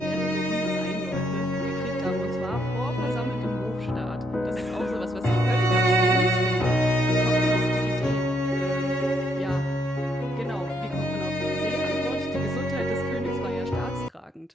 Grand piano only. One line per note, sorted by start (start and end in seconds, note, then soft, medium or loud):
0.00 0.14 F#1 medium
0.00 0.14 F#2 medium
0.15 0.60 F#3 soft
0.15 0.60 F#4 medium
0.15 0.60 A#4 medium
0.65 1.08 F#3 medium
0.65 1.08 F#4 medium
0.65 1.09 A#4 medium
1.13 1.57 F#1 medium
1.13 1.58 F#2 medium
1.60 2.01 F#3 medium
1.60 2.01 F#4 medium
1.60 2.01 A#4 medium
2.05 2.47 F#3 medium
2.05 2.47 F#4 medium
2.05 2.47 A#4 medium
2.52 2.96 B1 medium
2.52 2.96 B2 medium
2.97 3.39 G#3 medium
2.97 3.39 D#4 medium
2.97 3.39 B4 medium
3.43 3.84 G#3 medium
3.43 3.84 D#4 medium
3.43 3.85 B4 medium
3.88 4.32 B1 medium
3.88 4.32 B2 medium
4.33 4.75 G#3 medium
4.33 4.75 D#4 medium
4.33 4.75 B4 medium
4.79 5.20 G#3 medium
4.79 5.21 D#4 medium
4.79 5.21 B4 medium
5.24 5.68 A#1 medium
5.24 5.68 A#2 medium
5.70 6.11 F#3 medium
5.70 6.11 F#4 medium
5.70 6.11 C#5 medium
6.15 6.57 F#3 medium
6.15 6.57 F#4 medium
6.15 6.57 C#5 medium
6.61 7.06 B1 loud
6.61 7.06 B2 medium
7.08 7.51 F#3 medium
7.08 7.51 F#4 medium
7.08 7.51 A#4 medium
7.55 7.99 F#3 medium
7.55 8.00 F#4 medium
7.55 8.00 A#4 medium
8.03 8.50 C#2 medium
8.03 8.50 C#3 medium
8.51 8.96 C#4 medium
8.51 8.96 F#4 medium
8.51 8.97 G#4 medium
9.01 9.45 C#4 medium
9.01 9.45 F#4 medium
9.01 9.45 G#4 medium
9.48 9.95 C#2 medium
9.48 9.95 C#3 medium
9.96 10.41 C#4 medium
9.96 10.41 F4 medium
9.96 10.41 G#4 medium
10.45 10.89 C#4 medium
10.45 10.89 F4 soft
10.45 10.89 G#4 medium
10.93 11.39 F#1 medium
10.93 11.39 F#2 medium
11.40 11.84 C#4 medium
11.40 11.84 F#4 medium
11.40 11.84 A#4 medium
11.88 12.30 C#4 medium
11.88 12.30 F#4 medium
11.88 12.30 A#4 medium
12.34 12.78 F#1 medium
12.34 12.78 F#2 medium
12.79 13.21 C#4 medium
12.79 13.22 F#4 medium
12.79 13.22 A#4 medium
13.25 13.68 C#4 medium
13.25 13.69 F#4 medium
13.25 13.69 A#4 medium
13.72 14.08 B1 medium
13.72 14.08 B2 medium